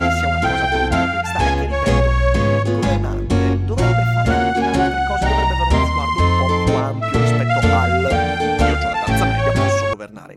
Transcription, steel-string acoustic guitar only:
0.42 0.64 F3 medium
0.42 0.64 C4 medium
0.42 0.64 E4 medium
0.42 0.64 A4 medium
0.72 0.90 C4 soft
0.72 0.90 E4 soft
0.72 0.89 A4 medium
0.92 1.03 F3 medium
0.92 1.03 C4 medium
0.92 1.03 E4 medium
0.92 1.03 A4 medium
1.39 1.61 C#3 medium
1.39 1.60 G#3 medium
1.39 1.61 B3 medium
1.39 1.61 F4 medium
1.39 1.61 G#4 medium
1.86 1.98 C#3 medium
1.86 1.98 G#3 medium
1.86 1.98 B3 medium
1.86 1.98 F4 medium
1.86 1.98 G#4 medium
2.34 2.56 C#3 medium
2.34 2.56 G#3 medium
2.34 2.56 B3 medium
2.34 2.56 F4 medium
2.34 2.56 G#4 medium
2.65 2.82 B3 soft
2.65 2.82 F4 medium
2.65 2.82 G#4 medium
2.82 2.94 C#3 medium
2.82 2.94 G#3 medium
2.82 2.94 B3 medium
2.82 2.94 F4 loud
2.82 2.95 G#4 medium
3.30 3.52 C#3 medium
3.30 3.52 F3 medium
3.30 3.52 A#3 medium
3.30 3.52 C#4 medium
3.30 3.52 F#4 medium
3.78 3.90 C#3 medium
3.78 3.90 F3 medium
3.78 3.90 A#3 medium
3.78 3.90 C#4 medium
3.78 3.90 F#4 medium
4.26 4.48 C#3 medium
4.26 4.48 F3 medium
4.26 4.48 A#3 medium
4.26 4.48 C#4 medium
4.26 4.49 F#4 medium
4.55 4.73 A#3 medium
4.55 4.73 C#4 medium
4.55 4.73 F#4 medium
4.74 4.86 C#3 medium
4.74 4.86 F3 medium
4.74 4.86 A#3 medium
4.74 4.86 C#4 medium
4.74 4.86 F#4 medium
5.22 5.44 C3 medium
5.22 5.44 G3 medium
5.22 5.44 A#3 medium
5.22 5.44 D#4 medium
5.22 5.44 G4 medium
5.70 5.82 C3 medium
5.70 5.82 G3 medium
5.70 5.83 A#3 medium
5.70 5.83 D#4 medium
5.70 5.82 G4 medium
6.18 6.40 F3 medium
6.18 6.40 C4 medium
6.18 6.40 D#4 medium
6.18 6.41 A4 medium
6.49 6.66 C4 soft
6.49 6.66 D#4 soft
6.49 6.66 A4 medium
6.67 6.78 F3 medium
6.67 6.79 C4 medium
6.67 6.79 D#4 medium
6.67 6.79 A4 medium
7.14 7.36 D3 medium
7.14 7.36 F3 medium
7.14 7.36 A#3 medium
7.14 7.36 D4 medium
7.14 7.36 A4 medium
7.62 7.74 D3 medium
7.62 7.74 F3 medium
7.62 7.74 A#3 medium
7.62 7.74 D4 medium
7.62 7.74 A4 loud
8.10 8.32 D3 medium
8.10 8.32 F3 medium
8.10 8.32 A#3 medium
8.10 8.33 D4 medium
8.10 8.33 A4 medium
8.40 8.58 A#3 soft
8.40 8.58 D4 soft
8.40 8.58 A4 medium
8.59 8.70 D3 medium
8.59 8.71 F3 medium
8.59 8.71 A#3 medium
8.59 8.71 D4 medium
8.59 8.71 A4 medium
9.07 9.29 C#3 medium
9.07 9.29 E3 medium
9.07 9.29 A3 medium
9.07 9.29 C#4 medium
9.07 9.29 G4 medium
9.56 9.67 C#3 medium
9.56 9.67 E3 medium
9.56 9.67 A3 medium
9.56 9.67 C#4 medium
9.56 9.67 G4 medium

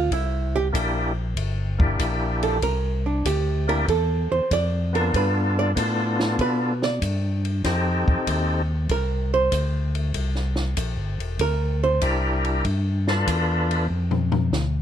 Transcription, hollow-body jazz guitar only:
0.00 0.11 F4 medium
0.13 0.54 E4 medium
0.56 0.67 G4 loud
2.44 2.62 A4 medium
2.63 3.05 A#4 medium
3.06 3.25 D4 soft
3.26 3.68 G4 medium
3.69 3.88 A#4 medium
3.89 4.31 A4 medium
4.32 4.50 C5 medium
4.53 4.94 D5 medium
4.96 5.14 A#4 medium
5.16 5.57 B4 medium
5.59 5.70 D5 loud
6.41 6.82 B4 medium
6.84 7.42 D5 loud
8.91 9.32 A#4 medium
9.34 9.92 C5 medium
11.41 11.82 A#4 medium
11.84 12.42 C5 medium

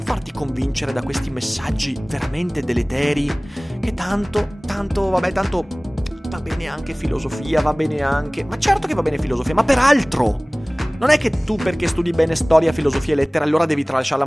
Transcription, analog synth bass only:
0.08 0.20 A1 loud
0.35 0.47 A1 medium
0.48 0.60 A1 medium
0.62 0.73 A1 loud
0.75 0.87 A1 medium
0.89 1.00 A2 medium
1.02 1.14 A1 medium
1.15 1.27 A1 loud
1.42 1.54 A2 medium
1.56 1.67 E1 medium
1.69 1.81 A1 loud
1.96 2.07 A1 loud
2.09 2.21 A1 medium
2.23 2.34 A1 loud
2.49 2.61 A1 loud
2.63 2.74 E2 medium
2.76 2.88 E1 loud
2.89 3.01 E1 medium
3.03 3.15 E2 medium
3.16 3.28 E1 medium
3.30 3.41 E1 loud
3.56 3.68 E2 medium
3.70 3.82 B1 medium
3.83 3.95 E1 loud
4.10 4.22 E1 medium
4.23 4.35 E1 medium
4.37 4.49 E1 loud
4.64 4.75 E1 loud
4.77 4.89 E1 medium
4.90 5.02 E1 loud
5.04 5.15 E1 medium
5.17 5.29 E2 loud
5.31 5.42 E1 medium
5.44 5.56 E1 loud
5.71 5.82 E2 medium
5.84 5.96 B1 medium
5.98 6.09 E1 loud
6.25 6.36 E1 medium
6.38 6.49 E1 medium
6.51 6.63 E1 loud
6.78 6.90 E1 medium
6.91 7.03 E1 medium
7.05 7.16 A1 loud
7.18 7.30 A1 medium
7.31 7.43 A2 medium
7.45 7.56 A1 medium
7.58 7.70 A1 loud
7.85 7.97 A2 medium
7.99 8.10 E1 medium
8.12 8.23 A1 loud
8.39 8.50 A1 loud
8.52 8.64 A1 medium
8.65 8.77 A1 loud
8.92 9.04 A1 loud
9.06 9.17 A1 medium
9.19 9.31 B1 loud
9.32 9.44 B1 medium
9.46 9.57 F#1 medium
9.59 9.71 B1 medium
9.73 9.84 B1 loud
9.99 10.11 F#1 medium
10.13 10.24 A1 medium
10.26 10.38 B1 loud
10.53 10.65 A1 loud
10.66 10.78 B1 medium
10.80 10.91 B1 loud
11.07 11.18 B1 loud
11.20 11.32 B1 medium
11.33 11.45 E1 loud
11.47 11.58 E1 medium
11.60 11.72 E2 medium
11.74 11.85 E1 medium
11.87 11.99 E1 loud
12.14 12.25 E2 medium
12.27 12.39 B1 medium
12.41 12.52 E1 loud
12.67 12.79 E1 medium
12.81 12.92 E1 medium
12.94 13.06 E1 loud
13.21 13.26 E1 medium

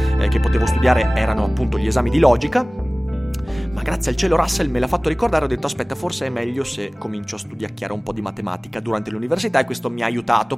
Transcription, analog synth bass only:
0.00 0.63 C2 loud
0.68 0.98 D2 medium
1.03 1.34 B1 medium
1.38 2.38 C2 medium
2.43 2.50 C2 soft
2.79 3.44 C2 medium
3.49 4.84 A1 medium
4.89 5.20 B1 medium
5.25 5.55 B1 medium

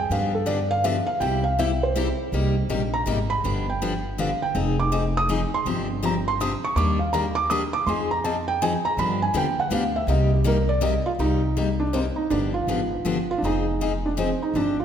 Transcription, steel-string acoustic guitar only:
0.11 0.32 D3 medium
0.11 0.32 F3 medium
0.11 0.32 B3 medium
0.11 0.32 D4 medium
0.11 0.32 G4 medium
0.46 0.58 D3 medium
0.46 0.58 F3 medium
0.46 0.58 B3 medium
0.46 0.58 D4 medium
0.46 0.58 G4 medium
0.84 0.96 D3 medium
0.84 0.96 F3 loud
0.84 0.96 B3 loud
0.84 0.96 D4 loud
0.84 0.96 G4 loud
1.21 1.42 C3 medium
1.21 1.43 G3 medium
1.21 1.43 C4 medium
1.21 1.43 E4 medium
1.21 1.43 G4 medium
1.59 1.70 C3 medium
1.59 1.70 G3 medium
1.59 1.70 C4 medium
1.59 1.70 E4 loud
1.59 1.70 G4 medium
1.96 2.07 C3 loud
1.96 2.07 G3 medium
1.96 2.07 C4 medium
1.96 2.07 E4 loud
1.96 2.08 G4 loud
2.33 2.54 C3 medium
2.33 2.54 G3 medium
2.33 2.55 A#3 medium
2.33 2.54 D#4 medium
2.33 2.55 G4 medium
2.70 2.81 C3 medium
2.70 2.81 G3 medium
2.70 2.81 A#3 medium
2.70 2.81 D#4 medium
2.70 2.81 G4 medium
3.06 3.17 C3 medium
3.06 3.18 G3 medium
3.06 3.18 A#3 medium
3.06 3.18 D#4 loud
3.06 3.18 G4 loud
3.44 3.65 D3 medium
3.44 3.65 F3 medium
3.44 3.65 B3 medium
3.44 3.66 D4 medium
3.44 3.66 G4 medium
3.82 3.92 D3 medium
3.82 3.93 F3 medium
3.82 3.92 B3 medium
3.82 3.93 D4 medium
3.82 3.93 G4 medium
4.18 4.29 D3 medium
4.18 4.29 F3 loud
4.18 4.30 B3 loud
4.18 4.30 D4 medium
4.18 4.30 G4 loud
4.55 4.76 F3 medium
4.55 4.76 C4 medium
4.55 4.76 D#4 medium
4.55 4.76 G#4 medium
4.92 5.03 F3 medium
4.92 5.03 C4 medium
4.92 5.03 D#4 medium
4.92 5.03 G#4 medium
5.29 5.40 F3 medium
5.29 5.40 C4 medium
5.29 5.40 D#4 loud
5.29 5.40 G#4 loud
5.66 5.87 C3 medium
5.66 5.87 F3 medium
5.66 5.87 C4 medium
5.66 5.87 D4 medium
5.66 5.87 G4 medium
6.03 6.14 C3 medium
6.03 6.14 F3 medium
6.03 6.14 C4 medium
6.03 6.14 D4 medium
6.03 6.14 G4 medium
6.40 6.51 C3 medium
6.40 6.51 F3 medium
6.40 6.52 C4 loud
6.40 6.51 D4 medium
6.40 6.52 G4 loud
6.77 6.98 D#3 medium
6.77 6.98 G3 medium
6.77 6.98 A#3 medium
6.77 6.98 D4 medium
6.77 6.98 G4 medium
7.13 7.25 D#3 medium
7.13 7.25 G3 medium
7.13 7.25 A#3 medium
7.13 7.25 D4 medium
7.13 7.25 G4 medium
7.50 7.61 D#3 loud
7.50 7.62 G3 medium
7.50 7.62 A#3 loud
7.50 7.62 D4 loud
7.50 7.62 G4 loud
7.87 8.08 F3 medium
7.87 8.09 C4 medium
7.87 8.09 D#4 medium
7.87 8.09 G#4 medium
8.24 8.35 F3 medium
8.24 8.35 C4 medium
8.24 8.36 D#4 medium
8.24 8.36 G#4 medium
8.62 8.73 F3 loud
8.62 8.72 C4 loud
8.62 8.73 D#4 loud
8.62 8.73 G#4 loud
8.98 9.19 D3 medium
8.98 9.19 F3 medium
8.98 9.19 B3 medium
8.98 9.19 D4 medium
8.98 9.20 G4 medium
9.34 9.45 D3 medium
9.34 9.46 F3 medium
9.34 9.46 B3 medium
9.34 9.46 D4 medium
9.34 9.46 G4 loud
9.71 9.82 D3 medium
9.71 9.82 F3 loud
9.71 9.83 B3 medium
9.71 9.83 D4 loud
9.71 9.83 G4 loud
10.08 10.30 C3 medium
10.08 10.30 G3 medium
10.08 10.30 A#3 medium
10.08 10.30 D#4 medium
10.08 10.30 G4 medium
10.44 10.56 C3 medium
10.44 10.56 G3 loud
10.44 10.57 A#3 loud
10.44 10.57 D#4 medium
10.44 10.57 G4 loud
10.81 10.93 C3 loud
10.81 10.93 G3 medium
10.81 10.93 A#3 loud
10.81 10.93 D#4 medium
10.81 10.93 G4 loud
11.19 11.41 C3 medium
11.19 11.41 G3 medium
11.19 11.41 A#3 medium
11.19 11.41 D#4 medium
11.19 11.41 G4 medium
11.57 11.68 C3 medium
11.57 11.68 G3 medium
11.57 11.68 A#3 medium
11.57 11.68 D#4 medium
11.57 11.68 G4 medium
11.93 12.05 C3 medium
11.93 12.05 G3 medium
11.93 12.05 A#3 medium
11.93 12.05 D#4 medium
11.93 12.05 G4 medium
12.30 12.52 D3 medium
12.30 12.52 F3 medium
12.30 12.52 B3 medium
12.30 12.52 D4 medium
12.30 12.52 G4 medium
12.68 12.79 D3 medium
12.68 12.79 F3 medium
12.68 12.80 B3 medium
12.68 12.80 D4 medium
12.68 12.80 G4 medium
13.05 13.16 D3 medium
13.05 13.17 F3 medium
13.05 13.17 B3 medium
13.05 13.17 D4 medium
13.05 13.17 G4 loud
13.44 13.64 F3 medium
13.44 13.65 C4 medium
13.44 13.65 D#4 medium
13.44 13.65 G#4 medium
13.81 13.92 F3 medium
13.81 13.92 C4 medium
13.81 13.92 D#4 loud
13.81 13.92 G#4 medium
14.17 14.28 F3 medium
14.17 14.28 C4 medium
14.17 14.28 D#4 medium
14.17 14.29 G#4 loud
14.55 14.76 C3 medium
14.55 14.76 F3 medium
14.55 14.76 C4 medium
14.55 14.76 D4 medium
14.55 14.77 G4 medium

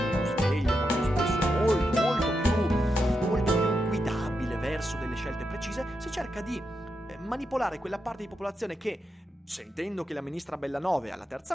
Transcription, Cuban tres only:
0.00 0.37 C5 loud
0.42 0.48 B4 medium
0.68 1.17 A4 medium
1.19 1.65 A4 medium
1.70 1.93 A4 medium
1.96 2.21 E5 loud
2.22 3.19 D5 medium
3.48 8.34 A4 medium

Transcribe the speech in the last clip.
meno sveglia molto spesso, è molto, molto più, molto più guidabile verso delle scelte precise, si cerca di eh, manipolare quella parte di popolazione che Sentendo che la ministra Bellanove ha la terza